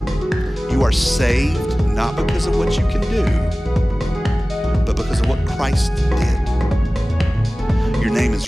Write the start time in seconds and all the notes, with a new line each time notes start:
Already playing: E3 G#3 D#4 F#4 G#4 F#5 D#6 E6
0.07 E1, cross-stick, open hi-hat, tambourine, high bongo, high conga
0.21 F#4, closed hi-hat, tambourine
0.32 finger snap, kick, closed hi-hat, tambourine
0.46 closed hi-hat, tambourine, high bongo
0.52 F#5
0.56 B4, open hi-hat, tambourine
0.70 B1 E3 G#3 D#4 F#4, closed hi-hat, tambourine, high bongo
0.80 E3 G#3 D#4 F#4, kick, closed hi-hat, tambourine
0.95 closed hi-hat, tambourine
1.06 E1 B4, open hi-hat, tambourine
1.20 B1, kick, closed hi-hat, tambourine
1.30 finger snap, kick, closed hi-hat, tambourine, low conga
1.44 E2, tambourine, high conga
1.55 A4, open hi-hat, tambourine, low conga
1.68 B1, closed hi-hat, tambourine, high bongo
1.79 G#4, kick, closed hi-hat, tambourine
1.94 tambourine
2.04 open hi-hat, tambourine, high conga
2.18 E1 E3 G#3 D#4 F#4, cross-stick, closed hi-hat, tambourine
2.29 finger snap, kick, closed hi-hat, tambourine
2.42 E3 G#3 D#4 F#4, closed hi-hat, tambourine
2.53 E3 G#3 D#4 F#4, open hi-hat, tambourine
2.67 cross-stick, closed hi-hat, tambourine, high bongo, low conga
2.77 E1 E3 G#3 D#4 F#4 D#5 F#6, kick, closed hi-hat, tambourine
2.92 closed hi-hat, tambourine
3.02 E1, cross-stick, open hi-hat, tambourine
3.16 B1 D#5, closed hi-hat, tambourine
3.27 finger snap, kick, closed hi-hat, tambourine, low conga
3.41 E2, tambourine, high conga
3.51 open hi-hat, tambourine
3.65 B1 B4, closed hi-hat, tambourine, high bongo
3.76 kick, closed hi-hat, tambourine
3.89 E3 G#3 D#4 F#4, tambourine, low conga
4.01 E1, cross-stick, open hi-hat, tambourine, high bongo, high conga
4.15 G#4, closed hi-hat, tambourine
4.25 finger snap, kick, closed hi-hat, tambourine
4.39 closed hi-hat, tambourine, high bongo
4.50 D#5, open hi-hat, tambourine
4.64 B1 E3 G#3 D#4 F#4, closed hi-hat, tambourine, high bongo
4.74 D#3 E3 G#3 F#4, kick, closed hi-hat, tambourine
4.89 closed hi-hat, tambourine
4.99 E1 E5, open hi-hat, tambourine
5.13 B1, finger snap, kick, closed hi-hat, tambourine
5.24 finger snap, kick, closed hi-hat, tambourine, low conga
5.37 E2, tambourine, high conga
5.48 F#5, open hi-hat, tambourine, low conga
5.62 B1, closed hi-hat, tambourine, high bongo
5.73 G#5, kick, closed hi-hat, tambourine
5.87 tambourine
5.97 B1, open hi-hat, tambourine, high conga
6.11 E3 G#3 D#4 F#4, cross-stick, closed hi-hat, tambourine
6.22 finger snap, kick, closed hi-hat, tambourine
6.36 closed hi-hat, tambourine
6.46 B1 E3 G#3 D#4 F#4, open hi-hat, tambourine
6.61 cross-stick, closed hi-hat, tambourine, high bongo, low conga
6.70 A1 C#3 A3 B3 G#4 C#5 G#5 B5 C#6, kick, closed hi-hat, tambourine
6.85 closed hi-hat, tambourine
6.95 A1 A3 G#5, cross-stick, open hi-hat, tambourine
7.10 E2 C#5, closed hi-hat, tambourine
7.20 finger snap, kick, closed hi-hat, tambourine, low conga
7.28 C#5
7.34 A2, tambourine, high conga
7.45 open hi-hat, tambourine
7.59 E1 A4, closed hi-hat, tambourine, high bongo
7.69 kick, closed hi-hat, tambourine
7.83 C#3 A3 B3 G#4, tambourine, low conga
7.94 A1, cross-stick, open hi-hat, tambourine, high bongo, high conga
8.08 G#4, closed hi-hat, tambourine
8.19 finger snap, kick, closed hi-hat, tambourine
8.32 closed hi-hat, tambourine, high bongo